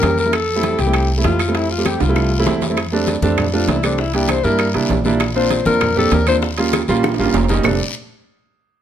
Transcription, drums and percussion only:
0.02 high bongo, low bongo, high conga, high timbale, low timbale, short guiro
0.18 short guiro
0.33 high bongo, high conga, high timbale, long guiro, claves
0.48 high conga
0.63 high bongo, high conga, high timbale, low timbale, short guiro
0.78 high conga, high timbale, short guiro
0.94 high bongo, high conga, high timbale, long guiro, claves
1.09 high conga
1.24 high bongo, low bongo, high conga, high timbale, low timbale, short guiro
1.39 high timbale, short guiro, claves
1.55 high bongo, high conga, high timbale, long guiro
1.70 high bongo
1.85 high bongo, high conga, high timbale, low timbale, short guiro, claves
2.00 high bongo, high conga, high timbale, short guiro
2.16 high bongo, high timbale, long guiro, claves
2.31 high bongo, high conga
2.46 high bongo, low bongo, high conga, low timbale, short guiro
2.61 high conga, low timbale, short guiro
2.77 high bongo, high timbale, long guiro, claves
2.92 high conga
3.07 high bongo, high conga, high timbale, low timbale, short guiro
3.22 high bongo, high conga, short guiro
3.38 high bongo, high conga, low conga, high timbale, long guiro, claves
3.54 high bongo
3.68 high bongo, low bongo, high conga, high timbale, low timbale, short guiro
3.83 high bongo, high timbale, short guiro, claves
3.98 high bongo, high conga, long guiro
4.14 high conga, high timbale
4.28 high bongo, high conga, high timbale, low timbale, short guiro, claves
4.44 high bongo, high conga, short guiro
4.59 high bongo, high conga, high timbale, long guiro, claves
4.74 high bongo, high conga, high timbale
4.89 high bongo, low bongo, high conga, low timbale, short guiro
5.04 high bongo, high conga, short guiro
5.20 high bongo, high conga, high timbale, long guiro, claves
5.50 high bongo, high conga, high timbale, low timbale, short guiro
5.65 high bongo, high conga, short guiro
5.81 high bongo, high conga, low conga, high timbale, long guiro, claves
5.96 high bongo, high conga, low conga
6.12 high bongo, low bongo, high conga, high timbale, low timbale, short guiro
6.27 high bongo, high timbale, short guiro, claves
6.42 high bongo, high conga, long guiro
6.58 high conga, high timbale
6.73 high bongo, high conga, high timbale, low timbale, short guiro, claves
6.88 high bongo, high conga, short guiro
7.03 high bongo, high conga, high timbale, long guiro, claves
7.14 high timbale
7.24 high timbale
7.33 low bongo, low timbale, short guiro
7.44 low timbale
7.49 low bongo, low conga, short guiro
7.54 low timbale
7.63 low bongo, low conga, low timbale, long guiro, claves

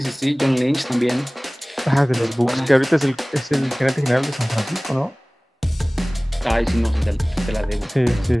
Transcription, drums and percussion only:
0.05 kick, snare, closed hi-hat
0.22 closed hi-hat, shaker
0.40 kick, snare, closed hi-hat
0.57 closed hi-hat, shaker
0.74 kick, snare, closed hi-hat
0.84 snare
0.92 snare, closed hi-hat, shaker
1.01 closed hi-hat
1.09 kick, snare, closed hi-hat
1.18 snare, shaker
1.27 closed hi-hat, shaker
1.36 snare
1.44 kick, snare, closed hi-hat
1.53 shaker
1.61 closed hi-hat, open hi-hat, shaker
1.78 kick, snare, closed hi-hat
1.97 closed hi-hat, shaker
2.14 kick, snare, closed hi-hat
2.23 snare, shaker
2.31 closed hi-hat, shaker
2.41 closed hi-hat
2.48 kick, snare, closed hi-hat
2.58 snare, shaker
2.67 closed hi-hat, shaker
2.75 closed hi-hat
2.83 kick, snare, closed hi-hat
3.01 snare, closed hi-hat, shaker
3.19 kick, snare, closed hi-hat
3.36 snare, closed hi-hat, shaker
3.53 kick, snare, closed hi-hat
3.62 snare
3.71 snare, closed hi-hat, shaker
3.80 closed hi-hat
3.88 kick, snare, closed hi-hat
3.98 shaker
4.06 snare, closed hi-hat, shaker
4.15 snare
4.23 kick, snare, closed hi-hat
4.32 snare, closed hi-hat, shaker
4.41 snare, closed hi-hat, open hi-hat, shaker
4.50 snare, closed hi-hat
4.58 kick, snare, closed hi-hat
4.67 snare, shaker
4.76 snare, closed hi-hat, shaker
4.85 snare
5.63 kick, closed hi-hat, crash
5.72 shaker
5.80 kick, cross-stick, closed hi-hat, shaker
5.98 snare, closed hi-hat
6.07 shaker
6.15 closed hi-hat, open hi-hat, shaker
6.32 closed hi-hat
6.41 snare, shaker
6.50 snare, closed hi-hat, shaker
6.59 cross-stick
6.67 snare, closed hi-hat
6.76 snare, shaker
6.85 cross-stick, closed hi-hat, open hi-hat, shaker
6.94 snare
7.02 kick, closed hi-hat
7.11 shaker
7.20 kick, cross-stick, closed hi-hat, open hi-hat, shaker
7.37 snare, closed hi-hat
7.46 shaker
7.55 closed hi-hat, open hi-hat, shaker
7.64 cross-stick
7.71 closed hi-hat
7.81 snare, shaker
7.89 closed hi-hat, shaker
8.07 snare, closed hi-hat
8.16 snare, shaker
8.24 closed hi-hat, open hi-hat, shaker

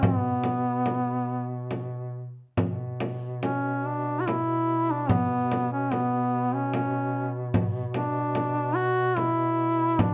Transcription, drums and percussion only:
0.03 frame drum
0.44 frame drum
0.86 frame drum
1.71 frame drum
2.57 frame drum
3.00 frame drum
3.43 frame drum
4.28 frame drum
5.09 frame drum
5.52 frame drum
5.92 frame drum
6.74 frame drum
7.54 frame drum
7.94 frame drum
8.35 frame drum
9.17 frame drum
9.99 frame drum

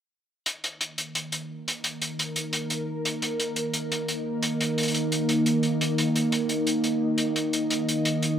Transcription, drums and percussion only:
0.46 closed hi-hat
0.64 closed hi-hat
0.81 closed hi-hat
0.98 closed hi-hat
1.15 closed hi-hat
1.32 closed hi-hat
1.68 closed hi-hat
1.84 closed hi-hat
2.02 closed hi-hat
2.19 closed hi-hat
2.36 closed hi-hat
2.53 closed hi-hat
2.70 closed hi-hat
3.05 closed hi-hat
3.22 closed hi-hat
3.40 closed hi-hat
3.56 closed hi-hat
3.74 closed hi-hat
3.92 closed hi-hat
4.08 closed hi-hat
4.43 closed hi-hat
4.61 closed hi-hat
4.78 closed hi-hat
4.83 closed hi-hat
4.88 closed hi-hat
4.92 closed hi-hat
4.94 closed hi-hat
5.12 closed hi-hat
5.29 closed hi-hat
5.46 closed hi-hat
5.63 closed hi-hat
5.81 closed hi-hat
5.98 closed hi-hat
6.16 closed hi-hat
6.32 closed hi-hat
6.49 closed hi-hat
6.67 closed hi-hat
6.84 closed hi-hat
7.18 closed hi-hat
7.36 closed hi-hat
7.53 closed hi-hat
7.70 closed hi-hat
7.89 closed hi-hat
8.05 closed hi-hat
8.22 closed hi-hat

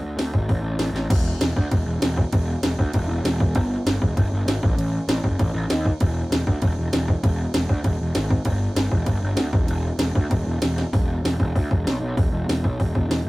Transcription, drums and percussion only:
0.19 snare, open hi-hat
0.34 kick
0.49 kick, open hi-hat
0.79 snare, open hi-hat
0.96 snare
1.10 kick, crash
1.41 snare, crash
1.57 kick
1.71 kick, crash
2.02 snare, crash
2.17 kick
2.32 kick, crash
2.63 snare, crash
2.79 kick
2.93 kick, crash
3.25 snare, crash
3.40 kick
3.55 kick, crash
3.87 snare, crash
4.02 kick
4.17 kick, crash
4.48 snare, crash
4.63 kick
4.79 crash
5.09 snare, crash
5.24 kick
5.39 kick, crash
5.70 snare, crash
5.85 kick
6.00 kick, crash
6.32 snare, crash
6.47 kick
6.62 kick, crash
6.93 snare, crash
7.08 kick
7.24 kick, crash
7.54 snare, crash
7.69 kick
7.84 kick, crash
8.15 snare, crash
8.30 kick
8.45 kick, crash
8.76 snare, crash
8.92 kick
9.06 kick, crash
9.37 snare, crash
9.53 kick
9.68 crash
9.99 snare, crash
10.15 kick
10.31 kick, crash
10.62 snare, crash
10.78 snare
10.93 kick, open hi-hat
11.25 snare, open hi-hat
11.40 kick
11.56 kick, open hi-hat
11.71 kick
11.87 snare, open hi-hat
12.17 kick, open hi-hat
12.49 snare, open hi-hat
12.64 kick
12.80 kick, open hi-hat
12.95 kick
13.11 snare, open hi-hat

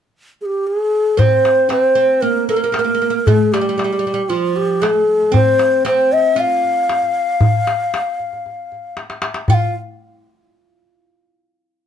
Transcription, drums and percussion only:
1.19 darbuka dum
1.45 darbuka tek
1.70 darbuka tek
2.22 darbuka ka
2.48 darbuka ka
2.74 darbuka tek
2.88 darbuka ka
3.27 darbuka dum
3.54 darbuka tek
3.79 darbuka tek
4.06 darbuka ka
4.31 darbuka ka
4.57 darbuka ka
4.83 darbuka tek
4.96 darbuka ka
5.22 darbuka ka
5.34 darbuka dum
5.59 darbuka tek
5.86 darbuka tek
6.12 darbuka ka
6.38 darbuka ka
6.64 darbuka ka
6.89 darbuka tek
7.02 darbuka ka
7.41 darbuka dum
7.67 darbuka tek
7.94 darbuka tek
8.20 darbuka ka
8.33 darbuka ka
8.46 darbuka ka
8.72 darbuka ka
8.97 darbuka tek
9.10 darbuka ka
9.22 darbuka tek
9.34 darbuka ka
9.48 darbuka dum

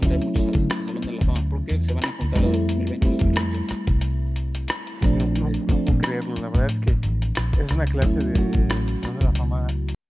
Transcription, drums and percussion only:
0.03 kick, closed hi-hat
0.22 closed hi-hat
0.36 kick, closed hi-hat
0.53 kick, closed hi-hat
0.70 cross-stick, closed hi-hat
0.88 closed hi-hat
1.02 closed hi-hat
1.21 kick, closed hi-hat
1.36 closed hi-hat
1.69 closed hi-hat
1.88 closed hi-hat
2.02 cross-stick, closed hi-hat
2.21 closed hi-hat
2.35 kick, cross-stick, closed hi-hat
2.54 closed hi-hat
2.69 closed hi-hat
2.87 closed hi-hat
3.02 kick, closed hi-hat
3.19 kick, closed hi-hat
3.36 cross-stick, closed hi-hat
3.55 closed hi-hat
3.69 cross-stick, closed hi-hat
3.87 kick, closed hi-hat
4.01 closed hi-hat
4.36 closed hi-hat
4.55 closed hi-hat
4.68 cross-stick, closed hi-hat
4.87 closed hi-hat
5.02 kick, cross-stick, closed hi-hat
5.20 closed hi-hat
5.35 closed hi-hat
5.54 closed hi-hat
5.69 kick, closed hi-hat
5.87 kick, closed hi-hat
6.03 cross-stick, closed hi-hat
6.22 closed hi-hat
6.36 closed hi-hat
6.55 kick, closed hi-hat
6.69 closed hi-hat
6.88 kick, closed hi-hat
7.03 closed hi-hat
7.22 closed hi-hat
7.35 cross-stick, closed hi-hat
7.53 kick, closed hi-hat
7.69 cross-stick, closed hi-hat
7.87 closed hi-hat
8.02 kick, closed hi-hat
8.21 closed hi-hat
8.35 kick, closed hi-hat
8.53 kick, closed hi-hat
8.70 cross-stick, closed hi-hat
8.88 closed hi-hat
9.03 cross-stick, closed hi-hat
9.21 kick, closed hi-hat
9.35 closed hi-hat
9.69 closed hi-hat
9.88 closed hi-hat

